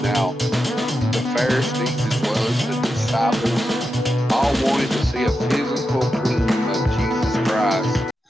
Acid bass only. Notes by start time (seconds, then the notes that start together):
0.04 B2
0.16 B2
0.40 B2
0.52 B2
0.64 B3
0.89 B2
1.01 A2
1.13 B2
1.25 B3
1.37 B2
1.50 B2
1.62 B3
1.86 B2
1.99 B2
2.11 B2
2.35 B2
2.48 B2
2.59 B3
2.84 B2
2.96 A2
3.08 B2
3.20 B3
3.33 B2
3.45 B2
3.57 B3
3.81 B2
3.93 B2
4.05 B2
4.30 D4
4.42 B1
4.54 B1
4.79 D3
4.91 D3
5.03 B2
5.16 B3
5.28 B2
5.41 B2
5.52 B3
5.76 B2
5.89 B2
6.01 B2
6.25 B2
6.38 B2
6.50 B3
6.74 B2
6.86 A2
6.98 B2
7.10 B3
7.22 B2
7.35 B2
7.47 B3
7.71 B2
7.83 B2
7.95 B2